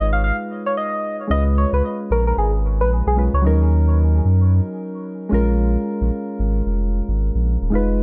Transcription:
Already playing: G#1 G#3 D#4 F4 B4
0.13 F5
0.24 F5
0.66 C#5
0.77 D#5
1.27 C#2 G#3 C#4 F4 D#5
1.32 B4
1.58 C#5
1.72 C#2 B4
2.10 A#1 A#4
2.27 A#4
2.37 G#1 G#4
2.79 A#1 B4
3.06 B1 G#4
3.16 G#3 C#4 F4 B4
3.33 C#2 C#5
3.42 D#2 F#3 C#4 D#4
3.47 A#4
4.25 F#2
5.29 A#1 G#3 C#4 F4
5.34 A#4
6.01 A#1
6.39 G#1
6.66 F1
7.08 G#1
7.34 A#1
7.61 D#1
7.70 F1 G#3 D#4 F4
7.75 B4

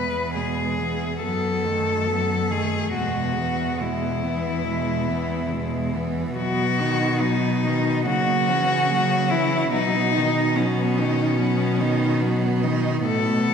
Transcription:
Already playing: E2 E3 B3 B4
0.35 B2 G#3 G#4
0.79 E3 B3
1.22 F#2 F#3 B3 A4
1.65 D#3 A3
2.07 F#3 B3
2.50 D#3 A3 G#4
2.94 E2 B2 G#3 F#4
3.36 E3 B3
3.80 B2 G#3 E4
4.24 E3 B3
4.67 B2 G#3
5.09 E3 B3
5.53 B2 G#3
5.95 E3 B3
6.37 B2 F#3 B3 F#4
6.79 D#3 D#4
7.20 F#3 B3 D#4
7.64 D#3 D#4
8.06 C#3 F#3 A#3 F#4
8.48 E3 C#4
8.89 F#3 A#3
9.30 E3 C#4 E4
9.72 B2 F#3 B3 D#4
10.13 D#3 D#4
10.56 F#3 B3 C#4
10.98 D#3 D#4
11.39 F#3 B3
11.80 D#3 D#4
12.22 F#3 B3
12.63 D#3 D#4
13.05 A2 B3 A4
13.28 B2
13.50 D#3

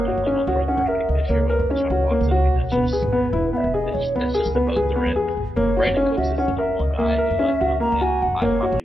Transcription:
Already playing: F#1 C#5
0.07 F#4
0.18 F#1
0.27 C#4
0.47 C#2 F#4
0.67 C#4 F#5
0.77 F#1
0.87 A#4 E5
1.09 C#2 D#5
1.28 C#2 A#3 C#5
1.49 A#4 B4
1.59 F#2
1.70 C#4 C#5
1.90 C#2 F#4
2.11 A#3
2.21 C#2
2.31 F#4
2.52 B1
2.72 E1 B3 B4
2.93 G#4
3.02 G#1
3.12 B3
3.33 E1 E4
3.53 B3 E5 F#5
3.64 E1
3.74 G#4 D#5
3.94 E1 C#5
4.15 C#2 B3 B4
4.34 G#4 A#4
4.46 C#2
4.55 B3 B4
4.76 C#2 G#4
4.96 B3
5.07 E2
5.16 G#4
5.37 G#1
5.56 F#1 A#3 C#5
5.76 F#4
5.87 F#1
5.97 C#4
6.17 C#2 F#4 E5
6.38 C#4 F#5
6.48 F#1
6.58 A#4 E5
6.79 C#2 D#5
6.98 C#2 A#3 E5
7.18 A#4
7.31 F#2
7.39 C#4
7.61 C#2 F#4
7.80 A#3 A#5
7.92 C#2
8.01 F#4 G#5
8.22 F#1 F#5
8.42 F#1 A#3 C#5
8.62 F#4
8.72 A#1

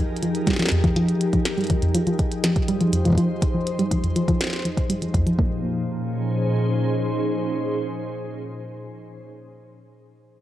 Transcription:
Already playing: F3 D#4 G4 G#4 A#4
0.17 closed hi-hat
0.23 F3, closed hi-hat
0.35 closed hi-hat
0.47 G3, kick, snare, closed hi-hat
0.50 snare
0.53 snare
0.56 F3, snare
0.59 snare, closed hi-hat
0.62 snare
0.66 snare
0.69 F2, snare, closed hi-hat
0.84 F3, kick, closed hi-hat
0.96 F3, closed hi-hat
1.09 closed hi-hat
1.21 closed hi-hat
1.33 F3, kick, closed hi-hat
1.45 snare, closed hi-hat
1.58 G3, closed hi-hat
1.61 closed hi-hat
1.64 closed hi-hat
1.67 closed hi-hat
1.70 F3, kick, closed hi-hat
1.82 F2, closed hi-hat
1.94 F3, closed hi-hat
2.07 F3, closed hi-hat
2.19 kick, closed hi-hat
2.32 closed hi-hat
2.44 F3, snare, closed hi-hat
2.55 C5, kick, closed hi-hat
2.68 G3, closed hi-hat
2.81 F3, closed hi-hat
2.93 F2, closed hi-hat
3.05 F3, kick, closed hi-hat
3.08 kick
3.10 kick
3.13 kick
3.15 F3, kick, closed hi-hat
3.42 kick, closed hi-hat
3.54 F3
3.67 closed hi-hat
3.79 G3, closed hi-hat
3.91 F3, kick, closed hi-hat
4.04 F2, closed hi-hat
4.16 F3, closed hi-hat
4.28 F3, kick, closed hi-hat
4.41 snare, closed hi-hat
4.44 snare
4.47 snare
4.50 snare
4.53 snare, closed hi-hat
4.56 snare
4.59 snare
4.62 F3, snare, closed hi-hat
4.77 kick, closed hi-hat
4.90 G3, closed hi-hat
5.02 F3, closed hi-hat
5.14 F2, kick, closed hi-hat
5.26 F3, closed hi-hat
5.39 A#2 A#3, kick
5.46 F3
5.78 C#4
5.85 D#4
5.93 G#4
6.00 C5

